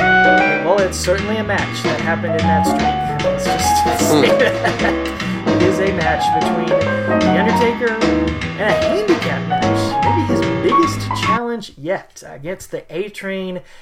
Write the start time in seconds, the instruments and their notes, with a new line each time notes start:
Already playing: upright bass B1
0.00 baritone saxophone F#3, clarinet F#5
0.24 grand piano B3 D#4 F#4 G4 C#5, ride
0.37 upright bass C#2, baritone saxophone G3, clarinet G5, ride
0.78 upright bass D#2, hi-hat pedal, ride
1.04 ride
1.18 upright bass G#2, ride
1.44 kick
1.58 upright bass A#2, hi-hat pedal, ride
1.84 snare, ride
1.98 upright bass G#2, ride
2.28 grand piano E5
2.39 upright bass F#2, hi-hat pedal, ride
2.44 grand piano G#5
2.65 grand piano A3 C#4 D4 F#4
2.69 grand piano F5
2.79 upright bass D2, snare, ride
2.84 grand piano F#5
3.05 grand piano A4, kick
3.19 upright bass B1, hi-hat pedal, ride
3.24 grand piano C#5
3.45 grand piano F#5, snare, ride
3.59 upright bass E1, ride
3.64 grand piano G#5
3.85 grand piano F5, snare
3.99 upright bass G#1, grand piano G#3 B3 D4 F4, hi-hat pedal, ride
4.03 grand piano E5
4.25 snare, ride
4.29 grand piano C#5
4.39 upright bass A1, ride
4.53 snare
4.66 snare
4.79 upright bass C#2, grand piano G#3 B3 C#4 E4, hi-hat pedal, ride
5.05 ride
5.20 upright bass B1, ride
5.34 upright bass A1
5.46 upright bass G#1, grand piano G#3 B3 C#4 D#4, snare
5.60 upright bass E2, snare, hi-hat pedal, ride
5.87 kick, ride
6.01 upright bass D#2, ride
6.05 grand piano F#5
6.14 upright bass C#2
6.19 grand piano G#5
6.27 upright bass A1
6.33 grand piano F#5
6.41 upright bass C#2, grand piano F#3 A3 C#4 F4, hi-hat pedal, ride
6.45 grand piano F5
6.67 grand piano C#5, ride
6.80 upright bass G#2, ride
6.86 grand piano C5
7.07 grand piano F#3 A3 C4 D#4 D#5
7.20 upright bass F#2, hi-hat pedal, ride
7.26 grand piano F#5
7.40 grand piano A5
7.47 snare
7.53 grand piano A#5
7.60 upright bass C#2, ride
7.87 ride
8.01 upright bass D#2, grand piano E3 G#3 B3 D#4, snare, hi-hat pedal, ride
8.27 kick, ride
8.41 upright bass E2, ride
8.68 grand piano D#5, snare
8.81 upright bass C#2, grand piano D#5, hi-hat pedal, ride
8.85 grand piano E5
9.08 snare, ride
9.21 upright bass A#1, ride
9.50 grand piano F#5
9.61 upright bass G#1, grand piano E3 G#3 A#3 C#4, hi-hat pedal, ride
9.88 grand piano G#5, muted upright bass stroke
10.02 upright bass G1, ride
10.06 grand piano A#5
10.28 grand piano E3 G3 A#3 C#4
10.42 upright bass A#1, hi-hat pedal, ride
10.69 grand piano C#6, muted upright bass stroke, ride
10.83 upright bass G#1, ride
11.11 grand piano B5
11.22 upright bass B1, grand piano C#6, hi-hat pedal, ride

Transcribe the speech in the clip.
It, well, it's certainly a match that happened in that streak. Let's just say hmm. that. It is a match between The Undertaker and a handicap match. Maybe his biggest challenge yet against the A Train